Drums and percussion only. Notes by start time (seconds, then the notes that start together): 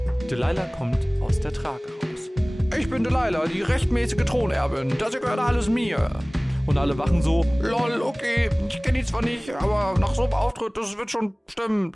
0.06 high conga, maracas
0.20 ride, maracas
0.42 kick, snare, ride, high conga, maracas
0.56 snare, hi-hat pedal, ride, maracas
0.78 high conga, maracas
0.93 kick, snare, ride, low conga, maracas
1.15 maracas
1.29 kick, ride, maracas
1.51 maracas
1.65 ride, maracas
1.88 snare, ride, maracas
2.01 snare, hi-hat pedal, ride, maracas
2.25 maracas
2.37 kick, ride, low conga, maracas
2.60 kick, ride, maracas
2.74 ride, maracas
2.97 high conga, maracas
3.09 kick, ride, maracas
3.32 ride, high conga, maracas
3.45 snare, hi-hat pedal, ride, maracas
3.68 kick, high conga, maracas
3.82 kick, ride, low conga, maracas
4.04 ride, maracas
4.18 kick, ride, maracas
4.40 high conga, maracas
4.54 ride, maracas
4.76 ride, maracas
4.89 snare, hi-hat pedal, ride, maracas
5.13 maracas
5.26 ride, low conga, maracas
5.48 kick, maracas
5.62 ride, maracas
5.85 high conga, maracas
5.98 kick, ride, maracas
6.20 snare, ride, high conga, maracas
6.34 snare, hi-hat pedal, ride, low conga, maracas
6.56 maracas
6.70 kick, snare, ride, low conga, maracas
6.91 ride, maracas
7.06 kick, ride, maracas
7.29 high conga, maracas
7.42 ride, maracas
7.65 ride, maracas
7.77 snare, hi-hat pedal, ride, maracas
8.02 maracas
8.14 ride, low conga, maracas
8.37 kick, maracas
8.51 kick, ride, maracas
8.74 high conga, maracas
8.87 kick, ride, maracas
9.09 snare, ride, high conga, maracas
9.22 snare, hi-hat pedal, ride, low conga, maracas
9.45 maracas
9.60 snare, ride, low conga, maracas
9.81 ride, maracas
9.96 kick, ride, maracas
10.18 high conga, maracas
10.31 ride, maracas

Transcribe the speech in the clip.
Delilah kommt aus der Trage raus. Ich bin Delilah, die rechtmäßige Thronerbin. Das gehört alles mir. Und alle wachen so, lol, okay, ich kenne die zwar nicht, aber nach so einem Auftritt, das wird schon stimmen.